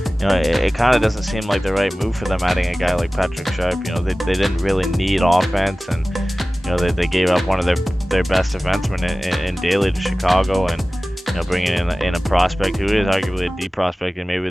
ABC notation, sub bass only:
X:1
M:4/4
L:1/8
Q:"Swing 16ths" 1/4=123
K:Ador
V:1 name="Sub bass" clef=bass
A,,,3 G,,,2 E,,, z2 | A,,,3 G,,,2 A,,, z2 | A,,,3 G,,,2 E,,, z2 | A,,,3 G,,,2 z2 D,, |
A,,,3 G,,,2 E,,, z2 | A,,,3 G,,,2 A,,, z2 | A,,,3 G,,,2 E,,, z2 |]